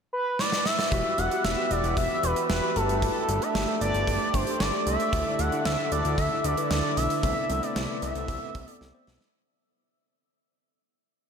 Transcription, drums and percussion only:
0.39 snare medium
0.52 snare medium
0.66 snare medium
0.79 snare medium
0.92 kick loud
0.92 closed hi-hat medium
1.18 closed hi-hat medium
1.31 closed hi-hat soft
1.45 snare loud
1.71 closed hi-hat medium
1.84 closed hi-hat soft
1.97 kick medium
1.97 closed hi-hat medium
2.23 closed hi-hat medium
2.36 closed hi-hat medium
2.50 snare loud
2.76 closed hi-hat medium
2.89 closed hi-hat soft
3.02 kick medium
3.02 closed hi-hat medium
3.29 closed hi-hat medium
3.42 closed hi-hat soft
3.55 snare loud
3.81 closed hi-hat medium
3.94 closed hi-hat soft
4.07 kick medium
4.07 closed hi-hat medium
4.34 kick medium
4.34 closed hi-hat medium
4.47 closed hi-hat medium
4.60 snare loud
4.87 closed hi-hat medium
5.00 closed hi-hat soft
5.13 kick loud
5.13 closed hi-hat medium
5.39 closed hi-hat medium
5.52 closed hi-hat soft
5.65 snare loud
5.92 closed hi-hat medium
6.05 closed hi-hat soft
6.18 kick medium
6.18 closed hi-hat medium
6.44 closed hi-hat medium
6.57 closed hi-hat medium
6.71 snare loud
6.97 closed hi-hat medium
7.10 closed hi-hat soft
7.23 kick loud
7.23 closed hi-hat medium
7.50 closed hi-hat medium
7.63 closed hi-hat soft
7.76 snare loud
8.02 closed hi-hat medium
8.15 closed hi-hat soft
8.28 kick medium
8.28 closed hi-hat medium
8.55 kick medium
8.55 closed hi-hat medium
8.68 closed hi-hat medium
8.81 snare medium
9.07 snare medium
9.21 snare medium

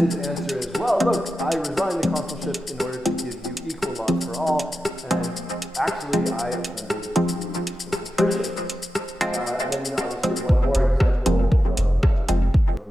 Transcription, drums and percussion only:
0.11 shaker medium
0.23 shaker soft
0.36 shaker soft
0.49 closed hi-hat medium
0.62 shaker medium
0.75 cross-stick medium
0.75 shaker soft
0.88 shaker soft
1.00 closed hi-hat medium
1.13 shaker medium
1.26 shaker soft
1.39 shaker soft
1.52 closed hi-hat medium
1.65 shaker medium
1.77 cross-stick medium
1.77 shaker soft
1.90 shaker soft
2.03 closed hi-hat medium
2.16 shaker medium
2.29 shaker soft
2.42 shaker soft
2.54 closed hi-hat medium
2.67 shaker medium
2.80 cross-stick medium
2.80 shaker soft
2.93 shaker soft
3.06 closed hi-hat medium
3.18 shaker medium
3.31 shaker soft
3.44 shaker soft
3.57 closed hi-hat medium
3.70 shaker medium
3.83 cross-stick medium
3.83 shaker soft
3.95 shaker soft
4.08 closed hi-hat medium
4.21 shaker medium
4.34 shaker soft
4.47 shaker soft
4.59 closed hi-hat medium
4.72 shaker medium
4.85 cross-stick medium
4.85 shaker soft
4.98 shaker soft
5.11 closed hi-hat medium
5.24 shaker soft
5.36 shaker soft
5.49 shaker soft
5.62 closed hi-hat medium
5.75 shaker medium
5.88 cross-stick medium
5.88 shaker soft
6.00 shaker soft
6.13 closed hi-hat medium
6.26 shaker medium
6.39 shaker soft
6.52 shaker soft
6.64 closed hi-hat medium
6.77 shaker medium
6.90 cross-stick medium
6.90 shaker soft
7.03 shaker soft
7.16 closed hi-hat medium
7.29 shaker medium
7.41 shaker soft
7.54 shaker soft
7.67 closed hi-hat medium
7.80 shaker medium
7.93 cross-stick medium
7.93 shaker soft
8.05 shaker soft
8.18 closed hi-hat medium
8.31 shaker medium
8.44 shaker soft
8.57 shaker soft
8.70 closed hi-hat medium
8.82 shaker medium
8.95 cross-stick medium
8.95 shaker soft
9.08 shaker soft
9.21 closed hi-hat medium
9.34 shaker medium
9.47 shaker soft
9.59 shaker soft
9.72 closed hi-hat medium
9.85 shaker medium
9.98 cross-stick medium
9.98 shaker soft
10.11 shaker soft
10.23 closed hi-hat medium
10.36 shaker medium
10.49 kick loud
10.75 closed hi-hat medium
11.00 kick loud
11.00 cross-stick medium
11.26 closed hi-hat medium
11.52 kick loud
11.77 closed hi-hat medium
12.03 kick loud
12.03 cross-stick medium
12.29 closed hi-hat medium
12.54 kick loud

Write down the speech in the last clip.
his answer is, Well, look, I resigned the consulship in order to give you equal laws for all, and actually I offended the, the patricians. Uh, and then I'll just give one more example from, um, from